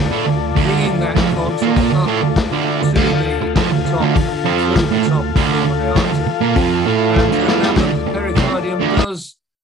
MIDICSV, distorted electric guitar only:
0, 0, Header, 1, 3, 480
1, 0, Start_track
1, 0, Key_signature, -1, "minor"
1, 0, Tempo, 600601
1, 444, Time_signature, 4, 2, 24, 8
1, 7230, End_track
2, 0, Start_track
2, 0, Title_t, "Distorted electric guitar"
2, 0, Program_c, 0, 30
2, 0, Note_on_c, 0, 38, 71
2, 87, Note_off_c, 0, 38, 0
2, 90, Note_on_c, 0, 45, 94
2, 98, Note_on_c, 0, 57, 109
2, 200, Note_off_c, 0, 45, 0
2, 204, Note_off_c, 0, 57, 0
2, 204, Note_on_c, 0, 38, 73
2, 396, Note_off_c, 0, 38, 0
2, 443, Note_on_c, 0, 38, 95
2, 449, Note_on_c, 0, 50, 103
2, 676, Note_off_c, 0, 38, 0
2, 679, Note_off_c, 0, 50, 0
2, 687, Note_on_c, 0, 38, 72
2, 876, Note_off_c, 0, 38, 0
2, 922, Note_on_c, 0, 41, 100
2, 932, Note_on_c, 0, 53, 110
2, 1035, Note_off_c, 0, 41, 0
2, 1040, Note_off_c, 0, 53, 0
2, 1049, Note_on_c, 0, 38, 75
2, 1165, Note_off_c, 0, 38, 0
2, 1294, Note_on_c, 0, 46, 92
2, 1300, Note_on_c, 0, 58, 99
2, 1520, Note_off_c, 0, 46, 0
2, 1523, Note_off_c, 0, 58, 0
2, 1531, Note_on_c, 0, 38, 65
2, 1646, Note_off_c, 0, 38, 0
2, 1654, Note_on_c, 0, 45, 99
2, 1663, Note_on_c, 0, 57, 94
2, 1760, Note_off_c, 0, 45, 0
2, 1764, Note_off_c, 0, 57, 0
2, 1780, Note_on_c, 0, 38, 70
2, 1962, Note_off_c, 0, 38, 0
2, 2012, Note_on_c, 0, 38, 98
2, 2023, Note_on_c, 0, 50, 109
2, 2239, Note_off_c, 0, 38, 0
2, 2244, Note_off_c, 0, 50, 0
2, 2258, Note_on_c, 0, 38, 64
2, 2355, Note_off_c, 0, 38, 0
2, 2364, Note_on_c, 0, 38, 92
2, 2372, Note_on_c, 0, 50, 108
2, 2475, Note_off_c, 0, 38, 0
2, 2478, Note_off_c, 0, 50, 0
2, 2492, Note_on_c, 0, 38, 74
2, 2677, Note_off_c, 0, 38, 0
2, 2727, Note_on_c, 0, 38, 76
2, 2838, Note_off_c, 0, 38, 0
2, 2841, Note_on_c, 0, 41, 95
2, 2847, Note_on_c, 0, 53, 108
2, 2953, Note_off_c, 0, 41, 0
2, 2956, Note_off_c, 0, 53, 0
2, 2965, Note_on_c, 0, 38, 76
2, 3071, Note_off_c, 0, 38, 0
2, 3080, Note_on_c, 0, 38, 78
2, 3193, Note_off_c, 0, 38, 0
2, 3202, Note_on_c, 0, 38, 94
2, 3213, Note_on_c, 0, 50, 108
2, 3310, Note_off_c, 0, 38, 0
2, 3319, Note_off_c, 0, 50, 0
2, 3552, Note_on_c, 0, 41, 88
2, 3558, Note_on_c, 0, 53, 102
2, 3788, Note_off_c, 0, 41, 0
2, 3792, Note_off_c, 0, 53, 0
2, 3805, Note_on_c, 0, 38, 73
2, 3920, Note_off_c, 0, 38, 0
2, 3923, Note_on_c, 0, 45, 89
2, 3934, Note_on_c, 0, 57, 103
2, 4034, Note_off_c, 0, 45, 0
2, 4040, Note_off_c, 0, 57, 0
2, 4044, Note_on_c, 0, 38, 72
2, 4234, Note_off_c, 0, 38, 0
2, 4280, Note_on_c, 0, 38, 89
2, 4287, Note_on_c, 0, 50, 103
2, 4506, Note_off_c, 0, 38, 0
2, 4515, Note_on_c, 0, 38, 68
2, 4517, Note_off_c, 0, 50, 0
2, 4710, Note_off_c, 0, 38, 0
2, 4758, Note_on_c, 0, 41, 88
2, 4768, Note_on_c, 0, 53, 101
2, 4872, Note_off_c, 0, 41, 0
2, 4877, Note_off_c, 0, 53, 0
2, 4885, Note_on_c, 0, 38, 76
2, 4996, Note_off_c, 0, 38, 0
2, 5121, Note_on_c, 0, 46, 92
2, 5136, Note_on_c, 0, 58, 104
2, 5234, Note_off_c, 0, 46, 0
2, 5239, Note_on_c, 0, 41, 90
2, 5242, Note_off_c, 0, 58, 0
2, 5249, Note_on_c, 0, 53, 90
2, 5473, Note_off_c, 0, 41, 0
2, 5479, Note_off_c, 0, 53, 0
2, 5482, Note_on_c, 0, 45, 80
2, 5491, Note_on_c, 0, 57, 98
2, 5836, Note_off_c, 0, 45, 0
2, 5841, Note_off_c, 0, 57, 0
2, 5842, Note_on_c, 0, 38, 87
2, 5850, Note_on_c, 0, 50, 98
2, 5956, Note_off_c, 0, 38, 0
2, 5960, Note_off_c, 0, 50, 0
2, 5965, Note_on_c, 0, 40, 88
2, 5974, Note_on_c, 0, 52, 94
2, 6198, Note_off_c, 0, 40, 0
2, 6202, Note_off_c, 0, 52, 0
2, 6203, Note_on_c, 0, 38, 85
2, 6208, Note_on_c, 0, 50, 95
2, 6314, Note_off_c, 0, 38, 0
2, 6320, Note_off_c, 0, 50, 0
2, 6323, Note_on_c, 0, 38, 65
2, 6434, Note_off_c, 0, 38, 0
2, 6444, Note_on_c, 0, 38, 69
2, 6638, Note_off_c, 0, 38, 0
2, 6680, Note_on_c, 0, 48, 90
2, 6693, Note_on_c, 0, 60, 111
2, 6794, Note_off_c, 0, 48, 0
2, 6803, Note_off_c, 0, 60, 0
2, 7032, Note_on_c, 0, 38, 84
2, 7046, Note_on_c, 0, 50, 102
2, 7230, Note_off_c, 0, 38, 0
2, 7230, Note_off_c, 0, 50, 0
2, 7230, End_track
3, 0, Start_track
3, 0, Title_t, "Muted distorted electric guitar strokes"
3, 1174, Note_on_c, 9, 29, 64
3, 1254, Note_off_c, 9, 29, 0
3, 3320, Note_on_c, 9, 29, 61
3, 3400, Note_off_c, 9, 29, 0
3, 5005, Note_on_c, 9, 29, 61
3, 5085, Note_off_c, 9, 29, 0
3, 6797, Note_on_c, 9, 29, 54
3, 6877, Note_off_c, 9, 29, 0
3, 7230, End_track
0, 0, End_of_file